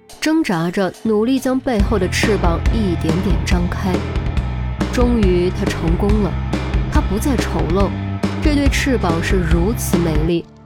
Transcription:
0.09 closed hi-hat
0.52 closed hi-hat
0.94 closed hi-hat
1.37 closed hi-hat
1.79 E1, kick, crash
2.01 E1
2.23 B1, snare, crash
2.44 E1, kick
2.65 E1, kick, crash
2.87 E1
3.07 E1, snare, crash
3.29 E1, kick
3.51 E1, kick, crash
3.72 E1
3.85 snare
3.93 E1, snare, crash
4.15 E1, kick
4.26 kick
4.37 B1, kick, crash
4.79 B1, snare, crash
5.01 kick
5.22 C2, kick, crash
5.45 C2
5.57 snare
5.66 G1, snare, crash
5.87 C2, kick
6.09 C2, kick, crash
6.31 C2
6.51 C2, snare, crash
6.73 C2, kick
6.95 C2, kick, crash
7.18 C2
7.29 snare
7.37 C2, snare, crash
7.59 C2, kick
7.70 kick
7.80 G2, kick, crash
8.23 G2, snare, crash
8.45 kick
8.66 C2, kick, crash
8.88 C2
9.00 snare
9.08 G1, snare, crash
9.30 C2, kick
9.51 C2, kick, crash
9.72 C2
9.93 C2, snare, crash
10.15 C2, kick

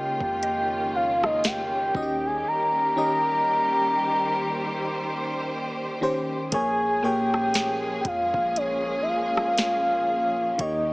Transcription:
Already playing: C#3 D#3 G#3 A#3 C#4 F4 D#5 G5
0.21 F2, kick
0.43 D#5, closed hi-hat
0.95 F5
1.24 D#5, cross-stick
1.44 G5, snare, closed hi-hat
1.94 D#2 D#3 G3 C#4 F#4 G4 D#5, kick
2.02 G4
2.26 G#5
2.48 A#5
2.96 D#3 C#4 G4 D#5
3.98 C5
6.01 D#3 C#4 G4 C5
6.52 A#1 A#2 F3 G#3 A#3 C#4 G#4 C#5 G#5, kick, closed hi-hat
7.02 A#2 A#3 G#4 C#5 G5
7.34 cross-stick
7.54 snare, closed hi-hat
8.01 F2 G5, kick, closed hi-hat
8.07 F5
8.34 A#1, kick
8.56 C#5, closed hi-hat
9.02 E5
9.08 F5
9.37 cross-stick
9.58 snare, closed hi-hat
10.58 D#2 D#3 A#3 G4 C#5 D#5, kick, closed hi-hat

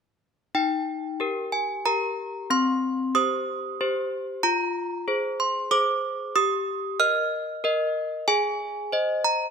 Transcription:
0.55 D#4 G5
1.20 G4 A#4
1.52 G#5
1.86 G4 A#4 A#5
2.50 C4 C6
3.15 G4 C5 D#6
3.81 G4 C5
4.43 F4 A#5
5.08 G#4 C5
5.40 C6
5.71 G#4 C5 D6
6.36 G4 D#6
7.00 A#4 D#5 F6
7.64 A#4 D#5
8.28 G#4 G#5
8.92 C5 D#5
9.24 A#5

